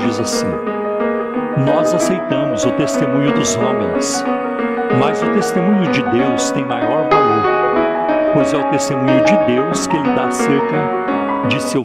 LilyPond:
<<
  \new Staff \with { instrumentName = "Grand piano" } { \time 3/4 \key cis \dorian \tempo 4 = 93 gis,16 dis''16 b'16 gis'8 dis''16 b'16 gis'16 dis16 dis''16 b'16 gis'16 | e,16 e''16 cis''16 b'8 e''16 cis''16 b'16 b,16 e''16 cis''16 b'16 | e,16 fis''16 cis''16 ais'8 fis''16 cis''16 ais'16 e16 fis''16 cis''16 ais'16 | dis,16 fis''16 dis''16 b'8 fis''16 dis''16 b'16 dis16 fis''16 dis''16 b'16 |
e,16 gis''16 cis''16 gis'8 gis''16 cis''16 gis'16 e16 gis''16 cis''16 gis'16 | fis,16 ais''16 fis''16 fis'8 ais''16 fis''16 fis'16 gis,16 b''16 dis''16 b'16 | }
  \new Staff \with { instrumentName = "Grand piano" } { \time 3/4 \key cis \dorian b8 ais8 gis8 ais8 b8 dis'8 | e'8 dis'8 cis'8 b8 ais8 gis8 | cis'8 b8 ais8 gis8 ais8 r8 | b8 cis'4 dis'8 gis'8 fis'8 |
e'8 dis'8 cis'4 dis'4 | cis'8 b8 ais8 fis8 cis'8 b8 | }
>>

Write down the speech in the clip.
diz assim: Nós aceitamos o testemunho dos homens mas o testemunho de Deus tem maior valor, pois é o testemunho de Deus que ele dá acerca de seu